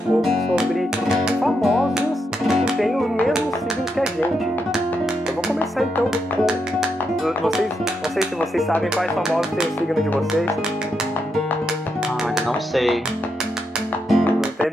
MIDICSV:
0, 0, Header, 1, 4, 480
1, 0, Start_track
1, 0, Tempo, 346420
1, 324, Time_signature, 4, 2, 24, 8
1, 20299, End_track
2, 0, Start_track
2, 0, Title_t, "Nylon-string guitar"
2, 0, Program_c, 0, 24
2, 76, Note_on_c, 0, 65, 56
2, 89, Note_on_c, 0, 60, 51
2, 99, Note_on_c, 0, 57, 52
2, 108, Note_on_c, 0, 53, 40
2, 310, Note_off_c, 0, 65, 0
2, 317, Note_off_c, 0, 60, 0
2, 319, Note_on_c, 0, 42, 85
2, 322, Note_off_c, 0, 57, 0
2, 322, Note_on_c, 0, 49, 77
2, 324, Note_off_c, 0, 53, 0
2, 329, Note_on_c, 0, 54, 92
2, 336, Note_on_c, 0, 58, 87
2, 341, Note_on_c, 0, 61, 89
2, 346, Note_on_c, 0, 66, 82
2, 790, Note_off_c, 0, 66, 0
2, 792, Note_off_c, 0, 42, 0
2, 793, Note_off_c, 0, 49, 0
2, 797, Note_off_c, 0, 54, 0
2, 800, Note_off_c, 0, 58, 0
2, 802, Note_off_c, 0, 61, 0
2, 806, Note_on_c, 0, 66, 54
2, 822, Note_on_c, 0, 61, 51
2, 831, Note_on_c, 0, 58, 52
2, 835, Note_on_c, 0, 54, 45
2, 1268, Note_off_c, 0, 58, 0
2, 1271, Note_off_c, 0, 54, 0
2, 1275, Note_off_c, 0, 66, 0
2, 1283, Note_off_c, 0, 61, 0
2, 1325, Note_on_c, 0, 49, 56
2, 1340, Note_on_c, 0, 58, 58
2, 1343, Note_on_c, 0, 61, 61
2, 1347, Note_on_c, 0, 66, 59
2, 1368, Note_off_c, 0, 49, 0
2, 1385, Note_on_c, 0, 49, 66
2, 1387, Note_off_c, 0, 58, 0
2, 1387, Note_off_c, 0, 61, 0
2, 1395, Note_on_c, 0, 54, 67
2, 1396, Note_off_c, 0, 66, 0
2, 1403, Note_on_c, 0, 58, 66
2, 1404, Note_on_c, 0, 61, 74
2, 1413, Note_on_c, 0, 66, 79
2, 1437, Note_off_c, 0, 49, 0
2, 1444, Note_off_c, 0, 58, 0
2, 1444, Note_off_c, 0, 61, 0
2, 1445, Note_off_c, 0, 54, 0
2, 1447, Note_off_c, 0, 66, 0
2, 1453, Note_on_c, 0, 49, 75
2, 1460, Note_on_c, 0, 61, 84
2, 1461, Note_on_c, 0, 54, 76
2, 1461, Note_on_c, 0, 58, 77
2, 1464, Note_on_c, 0, 66, 80
2, 1499, Note_off_c, 0, 54, 0
2, 1503, Note_off_c, 0, 49, 0
2, 1511, Note_off_c, 0, 66, 0
2, 1512, Note_on_c, 0, 42, 89
2, 1514, Note_off_c, 0, 61, 0
2, 1516, Note_off_c, 0, 58, 0
2, 1516, Note_on_c, 0, 54, 92
2, 1519, Note_on_c, 0, 49, 82
2, 1528, Note_on_c, 0, 66, 93
2, 1531, Note_on_c, 0, 61, 94
2, 1533, Note_on_c, 0, 58, 93
2, 1743, Note_off_c, 0, 54, 0
2, 1748, Note_off_c, 0, 42, 0
2, 1752, Note_off_c, 0, 49, 0
2, 1752, Note_off_c, 0, 58, 0
2, 1756, Note_off_c, 0, 66, 0
2, 1758, Note_off_c, 0, 61, 0
2, 1759, Note_on_c, 0, 54, 54
2, 1768, Note_on_c, 0, 58, 54
2, 1784, Note_on_c, 0, 61, 64
2, 1793, Note_on_c, 0, 66, 60
2, 1992, Note_off_c, 0, 54, 0
2, 1995, Note_off_c, 0, 66, 0
2, 1997, Note_off_c, 0, 58, 0
2, 1999, Note_off_c, 0, 61, 0
2, 2011, Note_on_c, 0, 66, 49
2, 2016, Note_on_c, 0, 61, 52
2, 2037, Note_on_c, 0, 54, 50
2, 2037, Note_on_c, 0, 58, 48
2, 2238, Note_off_c, 0, 66, 0
2, 2239, Note_on_c, 0, 42, 76
2, 2241, Note_off_c, 0, 61, 0
2, 2243, Note_off_c, 0, 54, 0
2, 2246, Note_off_c, 0, 58, 0
2, 2255, Note_on_c, 0, 49, 73
2, 2260, Note_on_c, 0, 54, 77
2, 2262, Note_on_c, 0, 58, 86
2, 2276, Note_on_c, 0, 61, 72
2, 2277, Note_on_c, 0, 66, 80
2, 2699, Note_off_c, 0, 66, 0
2, 2706, Note_off_c, 0, 61, 0
2, 2713, Note_off_c, 0, 42, 0
2, 2715, Note_on_c, 0, 66, 55
2, 2716, Note_off_c, 0, 58, 0
2, 2720, Note_off_c, 0, 49, 0
2, 2723, Note_off_c, 0, 54, 0
2, 2723, Note_on_c, 0, 61, 46
2, 2732, Note_on_c, 0, 58, 52
2, 2747, Note_on_c, 0, 54, 41
2, 3191, Note_off_c, 0, 66, 0
2, 3195, Note_off_c, 0, 61, 0
2, 3196, Note_off_c, 0, 54, 0
2, 3200, Note_off_c, 0, 58, 0
2, 3313, Note_on_c, 0, 54, 57
2, 3314, Note_on_c, 0, 49, 52
2, 3319, Note_on_c, 0, 58, 49
2, 3327, Note_on_c, 0, 66, 57
2, 3329, Note_on_c, 0, 61, 57
2, 3357, Note_off_c, 0, 54, 0
2, 3358, Note_off_c, 0, 49, 0
2, 3363, Note_off_c, 0, 61, 0
2, 3369, Note_off_c, 0, 58, 0
2, 3373, Note_on_c, 0, 54, 74
2, 3375, Note_on_c, 0, 49, 65
2, 3377, Note_off_c, 0, 66, 0
2, 3379, Note_on_c, 0, 61, 74
2, 3386, Note_on_c, 0, 58, 62
2, 3394, Note_on_c, 0, 66, 75
2, 3425, Note_off_c, 0, 58, 0
2, 3426, Note_off_c, 0, 49, 0
2, 3430, Note_off_c, 0, 54, 0
2, 3432, Note_off_c, 0, 61, 0
2, 3435, Note_off_c, 0, 66, 0
2, 3435, Note_on_c, 0, 42, 81
2, 3442, Note_on_c, 0, 58, 94
2, 3443, Note_on_c, 0, 49, 80
2, 3447, Note_on_c, 0, 54, 85
2, 3448, Note_on_c, 0, 61, 85
2, 3451, Note_on_c, 0, 66, 93
2, 3660, Note_off_c, 0, 54, 0
2, 3671, Note_off_c, 0, 42, 0
2, 3671, Note_off_c, 0, 58, 0
2, 3675, Note_off_c, 0, 49, 0
2, 3677, Note_on_c, 0, 54, 56
2, 3678, Note_off_c, 0, 61, 0
2, 3680, Note_off_c, 0, 66, 0
2, 3687, Note_on_c, 0, 58, 54
2, 3700, Note_on_c, 0, 61, 61
2, 3709, Note_on_c, 0, 66, 60
2, 3901, Note_off_c, 0, 66, 0
2, 3902, Note_off_c, 0, 61, 0
2, 3913, Note_off_c, 0, 54, 0
2, 3918, Note_off_c, 0, 58, 0
2, 3918, Note_on_c, 0, 66, 57
2, 3919, Note_on_c, 0, 61, 47
2, 3934, Note_on_c, 0, 58, 50
2, 3939, Note_on_c, 0, 54, 42
2, 4151, Note_off_c, 0, 66, 0
2, 4151, Note_on_c, 0, 41, 71
2, 4154, Note_off_c, 0, 61, 0
2, 4157, Note_on_c, 0, 69, 99
2, 4162, Note_off_c, 0, 58, 0
2, 4164, Note_off_c, 0, 54, 0
2, 4430, Note_on_c, 0, 53, 45
2, 4516, Note_off_c, 0, 69, 0
2, 4521, Note_on_c, 0, 70, 83
2, 4638, Note_off_c, 0, 70, 0
2, 4643, Note_on_c, 0, 69, 100
2, 4876, Note_off_c, 0, 53, 0
2, 4882, Note_on_c, 0, 53, 64
2, 5005, Note_off_c, 0, 69, 0
2, 5011, Note_on_c, 0, 65, 75
2, 5222, Note_off_c, 0, 65, 0
2, 5238, Note_on_c, 0, 65, 83
2, 5364, Note_off_c, 0, 53, 0
2, 5380, Note_on_c, 0, 53, 47
2, 5465, Note_off_c, 0, 65, 0
2, 5481, Note_on_c, 0, 65, 81
2, 5617, Note_off_c, 0, 53, 0
2, 5631, Note_on_c, 0, 53, 49
2, 5970, Note_on_c, 0, 63, 86
2, 5986, Note_on_c, 0, 61, 71
2, 5998, Note_off_c, 0, 63, 0
2, 6006, Note_off_c, 0, 61, 0
2, 6012, Note_on_c, 0, 63, 81
2, 6074, Note_off_c, 0, 53, 0
2, 6077, Note_off_c, 0, 65, 0
2, 6080, Note_off_c, 0, 41, 0
2, 6095, Note_on_c, 0, 41, 73
2, 6099, Note_on_c, 0, 65, 93
2, 6323, Note_off_c, 0, 63, 0
2, 6361, Note_on_c, 0, 60, 50
2, 6449, Note_off_c, 0, 65, 0
2, 6455, Note_on_c, 0, 66, 93
2, 6570, Note_off_c, 0, 66, 0
2, 6575, Note_on_c, 0, 65, 95
2, 6819, Note_on_c, 0, 53, 65
2, 6924, Note_off_c, 0, 60, 0
2, 6930, Note_on_c, 0, 63, 80
2, 7045, Note_off_c, 0, 65, 0
2, 7062, Note_on_c, 0, 65, 86
2, 7535, Note_off_c, 0, 63, 0
2, 7546, Note_on_c, 0, 57, 55
2, 7993, Note_off_c, 0, 53, 0
2, 7995, Note_off_c, 0, 57, 0
2, 8011, Note_off_c, 0, 41, 0
2, 8017, Note_on_c, 0, 42, 69
2, 8022, Note_off_c, 0, 65, 0
2, 8030, Note_on_c, 0, 70, 105
2, 8286, Note_on_c, 0, 61, 45
2, 8389, Note_off_c, 0, 70, 0
2, 8395, Note_on_c, 0, 72, 99
2, 8487, Note_off_c, 0, 72, 0
2, 8493, Note_on_c, 0, 70, 110
2, 8756, Note_on_c, 0, 54, 61
2, 8848, Note_off_c, 0, 70, 0
2, 8853, Note_on_c, 0, 66, 88
2, 9017, Note_on_c, 0, 58, 41
2, 9312, Note_off_c, 0, 66, 0
2, 9329, Note_on_c, 0, 66, 92
2, 9718, Note_off_c, 0, 61, 0
2, 9740, Note_on_c, 0, 61, 51
2, 9814, Note_off_c, 0, 66, 0
2, 9819, Note_on_c, 0, 65, 91
2, 9916, Note_off_c, 0, 42, 0
2, 9924, Note_off_c, 0, 54, 0
2, 9934, Note_off_c, 0, 58, 0
2, 9934, Note_off_c, 0, 61, 0
2, 9955, Note_off_c, 0, 65, 0
2, 9955, Note_on_c, 0, 66, 98
2, 9978, Note_on_c, 0, 42, 65
2, 10302, Note_off_c, 0, 66, 0
2, 10307, Note_on_c, 0, 69, 85
2, 10427, Note_off_c, 0, 69, 0
2, 10440, Note_on_c, 0, 66, 101
2, 10681, Note_on_c, 0, 54, 62
2, 10794, Note_off_c, 0, 66, 0
2, 10804, Note_on_c, 0, 65, 84
2, 10927, Note_off_c, 0, 65, 0
2, 10927, Note_on_c, 0, 66, 94
2, 11185, Note_on_c, 0, 61, 47
2, 11848, Note_off_c, 0, 54, 0
2, 11857, Note_off_c, 0, 42, 0
2, 11859, Note_off_c, 0, 61, 0
2, 11874, Note_off_c, 0, 66, 0
2, 11879, Note_on_c, 0, 44, 67
2, 11879, Note_on_c, 0, 70, 99
2, 12136, Note_on_c, 0, 63, 44
2, 12225, Note_off_c, 0, 70, 0
2, 12230, Note_on_c, 0, 72, 89
2, 12357, Note_off_c, 0, 72, 0
2, 12357, Note_on_c, 0, 70, 111
2, 12610, Note_on_c, 0, 51, 64
2, 12690, Note_off_c, 0, 70, 0
2, 12695, Note_on_c, 0, 68, 98
2, 12846, Note_on_c, 0, 60, 46
2, 13089, Note_off_c, 0, 63, 0
2, 13095, Note_on_c, 0, 63, 40
2, 13177, Note_off_c, 0, 68, 0
2, 13194, Note_on_c, 0, 68, 90
2, 13319, Note_off_c, 0, 60, 0
2, 13343, Note_on_c, 0, 60, 51
2, 13767, Note_off_c, 0, 44, 0
2, 13778, Note_off_c, 0, 60, 0
2, 13792, Note_off_c, 0, 68, 0
2, 13801, Note_on_c, 0, 44, 80
2, 13810, Note_on_c, 0, 70, 110
2, 14055, Note_off_c, 0, 63, 0
2, 14061, Note_on_c, 0, 63, 47
2, 14158, Note_off_c, 0, 70, 0
2, 14165, Note_on_c, 0, 72, 86
2, 14286, Note_off_c, 0, 72, 0
2, 14286, Note_on_c, 0, 70, 107
2, 14510, Note_off_c, 0, 51, 0
2, 14527, Note_on_c, 0, 51, 69
2, 14638, Note_off_c, 0, 70, 0
2, 14658, Note_on_c, 0, 68, 91
2, 14779, Note_on_c, 0, 60, 48
2, 14998, Note_off_c, 0, 63, 0
2, 15015, Note_on_c, 0, 63, 44
2, 15119, Note_off_c, 0, 68, 0
2, 15136, Note_on_c, 0, 68, 81
2, 15255, Note_on_c, 0, 48, 68
2, 15468, Note_off_c, 0, 48, 0
2, 15474, Note_on_c, 0, 50, 65
2, 15684, Note_off_c, 0, 44, 0
2, 15691, Note_off_c, 0, 63, 0
2, 15693, Note_off_c, 0, 60, 0
2, 15697, Note_off_c, 0, 51, 0
2, 15706, Note_off_c, 0, 50, 0
2, 15711, Note_on_c, 0, 51, 84
2, 15717, Note_off_c, 0, 68, 0
2, 15722, Note_on_c, 0, 70, 95
2, 16071, Note_off_c, 0, 70, 0
2, 16094, Note_on_c, 0, 72, 90
2, 16203, Note_off_c, 0, 72, 0
2, 16203, Note_on_c, 0, 70, 96
2, 16423, Note_on_c, 0, 54, 69
2, 16563, Note_on_c, 0, 66, 92
2, 16648, Note_off_c, 0, 54, 0
2, 16664, Note_on_c, 0, 54, 48
2, 16932, Note_off_c, 0, 70, 0
2, 16937, Note_on_c, 0, 69, 70
2, 17018, Note_off_c, 0, 66, 0
2, 17035, Note_on_c, 0, 66, 81
2, 17126, Note_off_c, 0, 54, 0
2, 17143, Note_on_c, 0, 54, 51
2, 17387, Note_off_c, 0, 66, 0
2, 17404, Note_on_c, 0, 63, 78
2, 17502, Note_off_c, 0, 69, 0
2, 17591, Note_off_c, 0, 54, 0
2, 17594, Note_off_c, 0, 51, 0
2, 17603, Note_on_c, 0, 41, 73
2, 17631, Note_off_c, 0, 63, 0
2, 17641, Note_on_c, 0, 65, 83
2, 17864, Note_on_c, 0, 60, 44
2, 18111, Note_on_c, 0, 57, 46
2, 18339, Note_on_c, 0, 53, 60
2, 18580, Note_off_c, 0, 57, 0
2, 18600, Note_on_c, 0, 57, 47
2, 19063, Note_off_c, 0, 57, 0
2, 19084, Note_on_c, 0, 57, 49
2, 19299, Note_off_c, 0, 65, 0
2, 19316, Note_on_c, 0, 69, 50
2, 19500, Note_off_c, 0, 53, 0
2, 19502, Note_off_c, 0, 41, 0
2, 19512, Note_off_c, 0, 69, 0
2, 19515, Note_off_c, 0, 57, 0
2, 19519, Note_off_c, 0, 60, 0
2, 19519, Note_on_c, 0, 41, 87
2, 19521, Note_on_c, 0, 48, 83
2, 19525, Note_on_c, 0, 53, 84
2, 19535, Note_on_c, 0, 57, 95
2, 19536, Note_on_c, 0, 60, 95
2, 19543, Note_on_c, 0, 65, 89
2, 19736, Note_off_c, 0, 65, 0
2, 19743, Note_off_c, 0, 60, 0
2, 19751, Note_off_c, 0, 41, 0
2, 19752, Note_off_c, 0, 48, 0
2, 19753, Note_on_c, 0, 65, 59
2, 19754, Note_off_c, 0, 53, 0
2, 19760, Note_off_c, 0, 57, 0
2, 19760, Note_on_c, 0, 60, 58
2, 19774, Note_on_c, 0, 53, 50
2, 19778, Note_on_c, 0, 57, 52
2, 19987, Note_off_c, 0, 65, 0
2, 19991, Note_off_c, 0, 60, 0
2, 19994, Note_off_c, 0, 57, 0
2, 19998, Note_off_c, 0, 53, 0
2, 20233, Note_on_c, 0, 65, 54
2, 20248, Note_on_c, 0, 60, 50
2, 20299, Note_off_c, 0, 60, 0
2, 20299, Note_off_c, 0, 65, 0
2, 20299, End_track
3, 0, Start_track
3, 0, Title_t, "Muted nylon-string guitar strokes"
3, 1282, Note_on_c, 9, 29, 74
3, 1420, Note_off_c, 9, 29, 0
3, 3211, Note_on_c, 9, 29, 68
3, 3350, Note_off_c, 9, 29, 0
3, 20005, Note_on_c, 9, 29, 67
3, 20144, Note_off_c, 9, 29, 0
3, 20299, End_track
4, 0, Start_track
4, 0, Title_t, "Drums"
4, 813, Note_on_c, 9, 39, 85
4, 951, Note_off_c, 9, 39, 0
4, 1293, Note_on_c, 9, 39, 81
4, 1431, Note_off_c, 9, 39, 0
4, 1545, Note_on_c, 9, 39, 62
4, 1683, Note_off_c, 9, 39, 0
4, 1766, Note_on_c, 9, 39, 86
4, 1904, Note_off_c, 9, 39, 0
4, 2732, Note_on_c, 9, 39, 83
4, 2870, Note_off_c, 9, 39, 0
4, 3228, Note_on_c, 9, 39, 74
4, 3367, Note_off_c, 9, 39, 0
4, 3471, Note_on_c, 9, 39, 56
4, 3609, Note_off_c, 9, 39, 0
4, 3712, Note_on_c, 9, 39, 87
4, 3851, Note_off_c, 9, 39, 0
4, 4657, Note_on_c, 9, 39, 81
4, 4796, Note_off_c, 9, 39, 0
4, 5134, Note_on_c, 9, 39, 79
4, 5272, Note_off_c, 9, 39, 0
4, 5372, Note_on_c, 9, 39, 66
4, 5511, Note_off_c, 9, 39, 0
4, 5628, Note_on_c, 9, 39, 87
4, 5767, Note_off_c, 9, 39, 0
4, 5866, Note_on_c, 9, 39, 44
4, 6004, Note_off_c, 9, 39, 0
4, 6577, Note_on_c, 9, 39, 83
4, 6716, Note_off_c, 9, 39, 0
4, 7055, Note_on_c, 9, 39, 82
4, 7194, Note_off_c, 9, 39, 0
4, 7299, Note_on_c, 9, 39, 63
4, 7438, Note_off_c, 9, 39, 0
4, 7534, Note_on_c, 9, 39, 85
4, 7673, Note_off_c, 9, 39, 0
4, 7784, Note_on_c, 9, 39, 48
4, 7923, Note_off_c, 9, 39, 0
4, 8500, Note_on_c, 9, 39, 95
4, 8639, Note_off_c, 9, 39, 0
4, 8993, Note_on_c, 9, 39, 82
4, 9132, Note_off_c, 9, 39, 0
4, 9246, Note_on_c, 9, 39, 63
4, 9384, Note_off_c, 9, 39, 0
4, 9470, Note_on_c, 9, 39, 90
4, 9609, Note_off_c, 9, 39, 0
4, 10443, Note_on_c, 9, 39, 86
4, 10581, Note_off_c, 9, 39, 0
4, 10915, Note_on_c, 9, 39, 82
4, 11053, Note_off_c, 9, 39, 0
4, 11150, Note_on_c, 9, 39, 71
4, 11288, Note_off_c, 9, 39, 0
4, 11388, Note_on_c, 9, 39, 90
4, 11527, Note_off_c, 9, 39, 0
4, 12361, Note_on_c, 9, 39, 92
4, 12500, Note_off_c, 9, 39, 0
4, 12829, Note_on_c, 9, 39, 77
4, 12968, Note_off_c, 9, 39, 0
4, 13076, Note_on_c, 9, 39, 67
4, 13215, Note_off_c, 9, 39, 0
4, 13312, Note_on_c, 9, 39, 99
4, 13451, Note_off_c, 9, 39, 0
4, 14275, Note_on_c, 9, 39, 82
4, 14413, Note_off_c, 9, 39, 0
4, 14754, Note_on_c, 9, 39, 83
4, 14892, Note_off_c, 9, 39, 0
4, 14991, Note_on_c, 9, 39, 68
4, 15129, Note_off_c, 9, 39, 0
4, 15239, Note_on_c, 9, 39, 94
4, 15378, Note_off_c, 9, 39, 0
4, 16193, Note_on_c, 9, 39, 88
4, 16332, Note_off_c, 9, 39, 0
4, 16440, Note_on_c, 9, 39, 46
4, 16579, Note_off_c, 9, 39, 0
4, 16673, Note_on_c, 9, 39, 80
4, 16811, Note_off_c, 9, 39, 0
4, 16898, Note_on_c, 9, 39, 72
4, 17036, Note_off_c, 9, 39, 0
4, 17149, Note_on_c, 9, 39, 103
4, 17287, Note_off_c, 9, 39, 0
4, 17860, Note_on_c, 9, 39, 51
4, 17999, Note_off_c, 9, 39, 0
4, 18095, Note_on_c, 9, 39, 88
4, 18233, Note_off_c, 9, 39, 0
4, 18571, Note_on_c, 9, 39, 91
4, 18709, Note_off_c, 9, 39, 0
4, 18806, Note_on_c, 9, 39, 74
4, 18945, Note_off_c, 9, 39, 0
4, 19059, Note_on_c, 9, 39, 92
4, 19197, Note_off_c, 9, 39, 0
4, 20009, Note_on_c, 9, 39, 94
4, 20147, Note_off_c, 9, 39, 0
4, 20299, End_track
0, 0, End_of_file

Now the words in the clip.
pouco sobre famosos que têm os mesmos signos que a gente. Eu vou começar então com vocês. Não sei se vocês sabem quais famosos têm o signo de vocês. Olha, não sei. Tem,